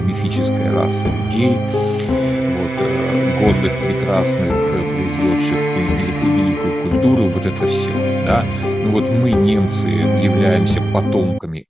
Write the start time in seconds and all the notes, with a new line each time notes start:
Already playing: G#2 C3 G#3 G4 G5
0.35 C4, frame drum
0.70 G4
1.05 frame drum
1.39 C4, frame drum
1.74 G#4
2.07 C3 C4 E4 B4, frame drum
2.43 frame drum
2.77 G4
3.12 C4
3.46 frame drum
3.81 G4
4.15 C4
4.49 D3 A3 F4 A4, frame drum
4.85 frame drum
5.19 D4
5.53 A4
5.88 frame drum
6.22 D4
6.57 A4
6.90 G2 C3 G3 C4 F4, frame drum
7.27 frame drum
7.60 G4
7.94 C4
8.29 frame drum
8.63 G4
8.98 C4
9.31 G#2 G#3 G4 G5, frame drum
10.01 C4
10.35 G4
10.70 frame drum
11.05 C4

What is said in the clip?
мифическая раса людей, вот, э, гордых, прекрасных, э, произведших великую, великую культуру, вот это все. Да? Ну вот мы, немцы, являемся потомками